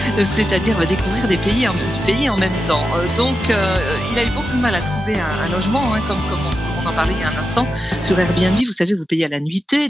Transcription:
Already playing: G1 G2 D3 G3 B3 D4 G4 D5 G5 B5
0.29 D2 G2 D3 G3 B3 D4 A5, open hi-hat
0.47 D3 G3 B3 D4
0.64 D2 G2 D3 G3 B3 D4
0.81 D3 G3 B3 D4
0.98 A1 A2 E3 A3 C4 E4 C5 E5 G5 A5, kick, open hi-hat
1.16 E3 A3
1.32 A1 A2 E3 A3 C4 E4 A5
1.51 kick
1.66 G1 A2 E3 A3 C4 E4, open hi-hat
1.84 A3 C4 E4
1.88 E3
2.02 A1 A3 B5, muted overdriven electric guitar stroke, muted distorted electric guitar stroke
2.37 A1 E3, snare, open hi-hat
2.53 E3 A3 C4 E4
2.71 A1 A2 E3 A3 C4 E4
3.05 E2 A2 E3 A3 C4 E4, open hi-hat
3.10 C6
3.24 E3 A3 C4 E4
3.40 E2 A2 E3 A3 C4 E4, snare
3.58 E3 A3 C4 E4
3.75 G1 G2 D3 G3 B3 D4 D5 B5, kick, crash
3.92 D3 G3
4.10 G1 G2 D3 G3 B3 D4 F#5
4.27 kick
4.44 E1 G2 D3 G3 B3 D4, open hi-hat
4.62 D3 G3 B3 D4
4.79 G1 B3 G5, muted overdriven electric guitar stroke, muted distorted electric guitar stroke
5.14 G1 E5, snare, open hi-hat
5.30 D3 G3 B3 D4
5.47 G1 G2 D3 G3 B3 D4
5.82 D2 G2 D3 G3 B3 D4, open hi-hat
5.87 D5
6.00 D3 G3 B3 D4
6.16 D2 G2 D3 G3 B3 D4
6.34 D3 G3 B3 D4
6.51 A1 A2 E3 A3 C4 E4 C5 E5 A5, kick, open hi-hat
6.55 G5
6.69 E3 A3
6.86 A1 A2 E3 A3 C4 E4
7.04 kick
7.20 G1 A2 E3 A3 C4 E4, open hi-hat
7.38 E3 A3 C4 E4
7.56 A1 A3, muted overdriven electric guitar stroke, muted distorted electric guitar stroke
7.91 A1 E3, snare, open hi-hat
8.08 E3 A3 C4 E4
8.24 A1 A2 E3 A3 C4 E4

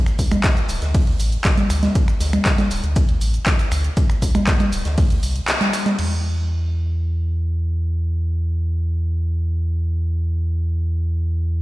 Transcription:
0.06 finger snap, shaker
0.19 D2, kick, open hi-hat, shaker
0.32 finger snap, closed hi-hat, low conga, shaker
0.43 kick, snare, clap, closed hi-hat, ride, shaker
0.57 closed hi-hat, shaker
0.68 D1, open hi-hat, shaker
0.82 D2, snare, closed hi-hat, shaker
0.94 kick, closed hi-hat, open hi-hat, ride, shaker
1.07 D2, closed hi-hat
1.20 A1, open hi-hat, shaker
1.32 closed hi-hat, shaker
1.45 kick, snare, clap, closed hi-hat, ride, shaker
1.57 closed hi-hat, low conga, shaker
1.70 D2, finger snap, open hi-hat, shaker
1.83 snare, closed hi-hat, low conga, shaker
1.95 kick, closed hi-hat, ride, shaker
2.08 finger snap, shaker
2.20 D2, snare, open hi-hat, shaker
2.33 finger snap, closed hi-hat, low conga, shaker
2.45 kick, snare, clap, closed hi-hat, ride, shaker
2.58 snare, closed hi-hat, low conga, shaker
2.71 D1, open hi-hat, shaker
2.84 D2, closed hi-hat, shaker
2.96 kick, closed hi-hat, ride, shaker
3.09 D2, closed hi-hat
3.21 A1, open hi-hat, shaker
3.34 closed hi-hat, shaker
3.46 kick, snare, clap, closed hi-hat, ride, shaker
3.59 closed hi-hat, shaker
3.71 D2, finger snap, open hi-hat, shaker
3.84 closed hi-hat, shaker
3.97 kick, closed hi-hat, ride, shaker
4.10 finger snap, shaker
4.22 D2, kick, open hi-hat, shaker
4.35 finger snap, closed hi-hat, low conga, shaker
4.47 kick, snare, clap, closed hi-hat, ride, shaker
4.60 closed hi-hat, low conga, shaker
4.73 D1, open hi-hat, shaker
4.85 D2, snare, closed hi-hat, shaker
4.98 kick, open hi-hat, ride, shaker
5.10 D2, closed hi-hat, shaker
5.23 C2, open hi-hat, shaker
5.36 closed hi-hat, shaker
5.48 snare, clap, closed hi-hat, ride, shaker
5.61 closed hi-hat, low conga, shaker
5.73 finger snap, open hi-hat, shaker
5.86 snare, closed hi-hat, low conga, shaker
5.99 E2, crash

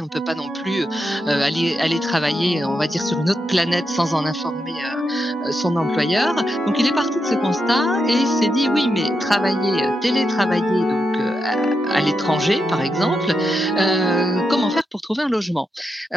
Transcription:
0.10 B3
0.46 C#4
0.65 B3
0.81 A3
0.99 G3
1.18 A3
1.54 B3
1.70 C#4
1.90 A#3
2.25 G#3
2.42 F#3
2.61 G#3
2.96 A#3
3.32 B3
3.67 C#4
3.85 B3
4.03 C#4
4.38 B3
4.73 C#4
4.90 D4
5.08 B3
5.79 A3 F#4
6.14 B3 G#4
6.33 F#4
6.51 C#4 E4
6.68 D4
6.86 E4
7.22 C4 F#4
7.40 G#4
7.57 A#3 F4
7.93 D#4
8.10 C#4
8.27 D#4
8.63 G#3 F4
8.82 A3
9.00 B3 F#4
9.18 C#4
9.36 B3 G#4
9.54 F#4
9.72 G#4
10.07 A3 F#4
10.43 G#4
10.62 A4
10.79 F#4
11.51 B3 D4 B4
11.87 G3 E4 C#5
12.05 B4
12.22 F#3 F#4 A4
12.41 G4
12.58 E3 A4
12.93 F3 F4 B4
13.12 C#5
13.30 F#3 D#4 A#4
13.65 G#3 G#4
13.83 F#4
14.01 B3 G#4
14.35 A#3 C#4 A#4
14.54 D4
14.72 C#4 E4 B4

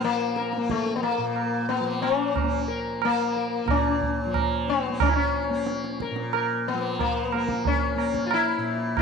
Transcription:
Already playing: A#2 F3 A#3
0.04 A#3
0.36 A#4, tabla te
0.53 tabla te
0.57 A#3
0.70 A3, tabla ke
0.86 tabla te
0.96 B3
1.03 A#3, tabla tin
1.18 A#2
1.36 tabla na
1.69 B3, tabla tin
1.80 F3
2.02 C#4, tabla na
2.36 tabla na, tabla ge
2.43 A#3
2.68 A#4
3.02 A#3, tabla na
3.36 A#4
3.65 A#2, tabla na, tabla ge
3.70 C#4
4.01 tabla ge
4.26 F3
4.34 tabla na, tabla ge
4.68 B3, tabla te
4.89 A#3
5.00 C#4, tabla na, tabla ge
5.08 E4
5.16 C#4
5.50 A#3
5.67 tabla te
5.84 tabla te
6.00 A#4, tabla ke
6.11 A#2
6.16 tabla te
6.33 A#4, tabla na
6.68 B3
6.73 F3
6.99 A#3, tabla tin, tabla ge
7.32 A#3 A#4, tabla na
7.48 tabla ke
7.65 C#4, tabla tin, tabla ge
7.96 A#3, tabla na
8.14 tabla ke
8.27 F4
8.31 E4, tabla na
8.58 A#2
8.97 tabla na, tabla ge

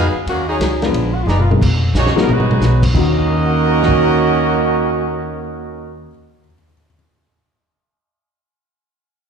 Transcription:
Already playing: F2 F#3 B3 D#4 G#4
0.14 muted upright bass stroke
0.26 D#2 D#3 A#3 C#4 F#4, ride
0.48 F#3 C#4 D#4 F#4 G#4 C#5 D#5 A#5
0.60 C#2, snare, hi-hat pedal, ride
0.81 G#2 D3 F3 G#3 B3 D4 F4 A#4, snare, ride
0.92 A#1, ride
1.13 F#4
1.22 F#1 F4
1.27 D#4 G#4 B4 D5 A#5, snare, hi-hat pedal
1.40 F4, mid tom
1.50 G#3 B3 D#4 F4 A#4, mid tom
1.61 F1, kick, crash
1.93 A#1 A#3 C#4 D#4 F#4 C#5, snare, hi-hat pedal
2.07 snare
2.16 F#3 G#3 A#3 B3 D#4 F#4 A#4, snare
2.28 G#1 D#3 F#3 G#3 B3 D#4 F#4 B4, mid tom
2.40 mid tom
2.51 mid tom
2.61 B1, snare, hi-hat pedal
2.83 kick, crash
2.94 D#2 D#3 A#3 C#4 D#4 F#4 A#4 D#5, kick, crash
3.30 A#4
3.37 D#5
3.45 F#5
3.64 D#6
3.75 F#6
3.83 snare
3.87 A#6, kick

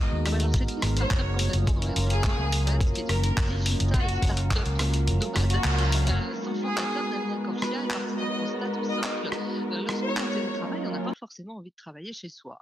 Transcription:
Already playing: G#3 B3 D#4 F#4 A#4
0.12 D#2
0.26 cross-stick, open hi-hat
0.40 closed hi-hat
0.54 G#1, kick, closed hi-hat
0.68 closed hi-hat
0.82 G#1, cross-stick, open hi-hat
0.96 C#5, closed hi-hat
1.11 F#1, kick, clap, closed hi-hat
1.39 F#3 A#3 C#4 F4 D#5, open hi-hat
1.53 F#1, closed hi-hat
1.67 F#3 A#3 C#4 F4 A#4, kick, closed hi-hat
1.82 closed hi-hat
1.96 F#1, open hi-hat
2.10 G#4, closed hi-hat
2.24 kick, clap, closed hi-hat
2.38 C#2
2.52 open hi-hat
2.67 closed hi-hat
2.80 F#1, kick, closed hi-hat
2.95 closed hi-hat
3.09 F#1 A#4, cross-stick, open hi-hat
3.23 A#4, closed hi-hat
3.37 F#1, kick, clap, closed hi-hat
3.65 F#3 A#3 C#4 F4 D#5, open hi-hat
3.80 F#1, closed hi-hat
3.93 F#3 A#3 C#4 F4 F#4 A#4, kick, closed hi-hat
4.09 closed hi-hat
4.22 F#1, kick, open hi-hat
4.37 closed hi-hat
4.50 kick, clap, closed hi-hat
4.65 C#2, closed hi-hat
4.79 cross-stick, open hi-hat
4.94 closed hi-hat
5.07 F#1, closed hi-hat
5.22 closed hi-hat
5.36 F#1, cross-stick, open hi-hat
5.49 F#3 A#3 C#4 F#4 A#4 F5, closed hi-hat
5.64 C#2, clap, closed hi-hat
5.79 closed hi-hat
5.92 open hi-hat
6.07 F#1, closed hi-hat
6.20 G#3 B3 D#4 F#4 A#4
6.63 G#4
6.77 clap
7.62 B4, cross-stick
7.77 B4
7.90 clap
8.18 G#3 B3 D#4 F#4 C#5 D#5
8.33 D#5
8.46 G#3 B3 D#4 F#4 A#4
8.90 D#5
9.03 D#5, clap
9.32 cross-stick
9.89 cross-stick
10.03 C#5
10.17 clap
10.45 F#3 A#3 C#4 F4 D#5
10.72 F#3 A#3 C#4 F4 A#4

